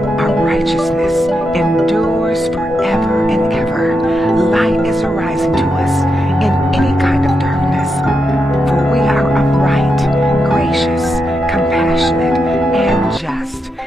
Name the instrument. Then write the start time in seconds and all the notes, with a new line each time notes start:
upright piano
Already playing: C#3 G#3 B3 B4 E5 G#5
0.07 G#5
0.19 G#3
0.25 E5
0.37 E3 G#5
0.51 B4
0.56 B3
0.67 G#5
0.83 E5
0.98 B4
1.14 B3
1.31 G#5
1.42 B3
1.46 E5
1.62 E3 G#5
1.75 B4
1.91 G#5
2.02 B3
2.07 E5
2.24 B4
2.41 B3
2.57 G#5
2.69 B3
2.74 E5
2.91 A2 A5
3.09 B4
3.14 E3
3.23 A5
3.35 B3
3.40 E5
3.55 B4
3.73 E3
3.78 B3
3.90 A5
4.01 E3
4.07 E5
4.23 A2 A5
4.39 B4
4.44 B3
4.57 A5
4.68 E3 E5
4.87 B4
5.05 E3
5.10 B3
5.21 A5
5.35 E3
5.39 E5
5.53 F#1 F#2 A5
5.71 F#5
5.76 C#3
5.88 A5
5.98 C#4
6.02 G#5
6.17 A5
6.32 F#5
6.39 C#4
6.48 A5
6.60 C#3 F#5
6.77 F#2 A5
6.95 F#5
6.99 C#4
7.09 A5
7.21 C#3 G#5
7.40 A5
7.56 F#5
7.62 C#4
7.73 A5
7.86 C#3
7.92 F#5
8.06 C#2 C#3 G#5
8.22 E5
8.28 G#3
8.37 G#5
8.49 B3 F#5
8.68 G#5
8.84 E5
8.89 B3
8.99 G#5
9.11 G#3
9.15 E5
9.30 C#3 G#5
9.46 E5
9.51 B3
9.60 G#5
9.71 G#3
9.75 F#5
9.90 G#5
10.07 E5
10.13 B3
10.22 G#5
10.31 G#3
10.37 E5
10.50 E2 E3 G#5
10.68 E5
10.72 B3
10.83 G#5
10.98 F#5
11.13 G#5
11.27 E5
11.43 G#5
11.55 B3 E5
11.72 E3 G#5
11.87 E5
12.01 G#5
12.12 B3
12.18 F#5
12.32 G#5
12.46 E5
12.61 G#5
12.70 B3 E5
12.87 A1 A2 A5
13.02 E5
13.08 E3